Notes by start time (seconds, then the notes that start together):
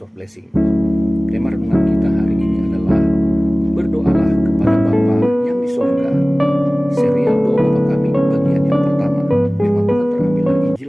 0.54 D2 F#3 A3 C#4 E4
1.72 D2 F#3 A3 C#4 E4
2.88 D2 F#3 A3 C#4 E4
4.06 D2 F#3 A3 C#4 D#4
4.15 E4
4.64 A2 G3 B3 C#4 E4
4.93 A3 A4
5.22 B3 B4
5.81 C#4 C#5
6.12 D3 F#3 C#4
6.40 D4 D5
6.97 B3 B4
7.27 A3 A4
7.58 D3 F#3 B3 E4 B4
8.15 C#4 C#5
8.45 D3 F#3 C#4
8.72 D4 D5
9.31 G#2 F3 B3 B4
9.60 G#3 G#4
9.89 B3 B4
10.19 E3 G3 D4
10.46 C#4 C#5